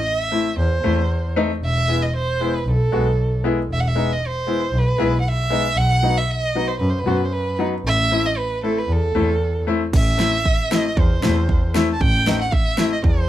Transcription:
0.06 D#5
0.17 E5
0.32 A3 C4 E4
0.57 E2 C5
0.83 E2 A3 C4 E4
1.36 A3 C4 D#4
1.62 E1 E5
1.88 G#3 B3 E4
2.02 D#5
2.17 C5
2.40 G#3 B3 E4
2.55 B4
2.66 B1
2.71 A4
2.92 B1 G#3 B3 F#4
3.44 G#3 B3 E4
3.70 E1 E5
3.80 F#5
3.88 E5
3.96 G#3 B3 D#4
4.13 D#5
4.27 C5
4.47 G#3 B3 E4
4.72 B1
4.78 B4
4.98 B1 G#3 B3 E4
5.21 F#5
5.28 E5
5.50 G#3 B3 D#4
5.76 B1 F#5
6.03 F#3 B3 D#4
6.17 E5
6.31 D#5
6.55 F#3 B3 D#4
6.68 C5
6.80 F#2 B4
6.90 C5
6.99 B4
7.05 F#2 F#3 B3 F#4 C5
7.17 B4
7.25 C5
7.33 B4
7.59 F#3 B3 D#4
7.84 A1 E5
8.11 A3 C4 E4
8.26 D#5
8.38 B4
8.63 A3 C4 E4 A4
8.78 B4
8.88 E2 A4
9.15 E2 A3 C4 E4
9.67 A3 C4 E4
9.93 A1 E5, kick, crash
10.18 A3 C4 E4, snare
10.46 kick
10.71 A3 C4 E4 D#5, snare
10.97 E2 C5, kick
11.22 E2 A3 C4 E4, snare
11.49 kick
11.74 A3 C4 E4, snare
11.93 A5
12.00 A1 G5, kick
12.26 A3 C4 D#4, snare
12.41 F#5
12.52 E5, kick
12.77 A3 C4 E4, snare
12.92 D#5
13.04 E2 C5, kick

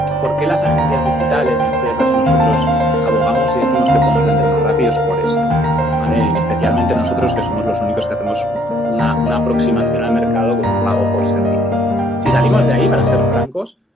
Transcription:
Already playing: G1 C5 D5 A#5
0.00 G5
0.11 D5
0.25 A#5
0.38 D4 D5
0.52 G5
0.65 D#2 G5
0.78 A#5
0.92 C5
1.06 G5
1.20 C5
1.33 A#4
1.46 C5
1.60 G5
1.73 C5
1.86 A#5
1.99 C4 C5
2.14 G5
2.26 D#2 F5
2.40 A5
2.53 C5
2.67 F5
2.80 C5
2.94 A#4
3.08 C5
3.21 F5
3.35 C5
3.48 A5
3.62 C4 C5
3.75 F5
3.88 D2 F5
4.02 A#5
4.15 A#4
4.28 F5
4.43 A#4
4.56 A4
4.69 A#4
4.83 F5
4.96 A#4
5.10 A#5
5.24 A#3 A#4
5.37 F5
5.50 D#2 G5
5.64 A#5
5.78 C5
5.93 G5
6.06 E2 G5
6.20 A#5
6.35 C5
6.49 G5
6.63 F2 F5
6.78 A5
6.92 D#5
7.07 F5
7.21 A#1 F5
7.36 A#5
7.51 D5
7.67 F5
7.81 D5
7.97 C5
8.12 D5
8.26 F5
8.41 D5
8.56 A#5
8.71 A#3 D5
8.85 F5
8.99 D#2 A#5
9.17 A#3
9.26 D#5
9.53 A#3 G4
9.72 A#2
9.80 D#5
10.07 A#3 F5
10.27 A#2
10.36 G5
10.63 G2 A#5
10.82 A#3
10.91 D#5
11.18 A#3 G4
11.36 G3
11.45 D#5
11.72 A#3 F5
11.90 G3
11.99 G5
12.26 C2 A#5
12.43 A#3
12.53 D#5
12.80 A#3 G4
12.98 G2
13.07 D#5
13.33 A#3 F5

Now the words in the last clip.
¿Por qué las agencias digitales, y en este caso nosotros abogamos y decimos que podemos vender más rápido? Es por esto. ¿Vale? Y especialmente nosotros que somos los únicos que hacemos una, aproximación al mercado con un pago por servicio. Si salimos de ahí, para ser francos,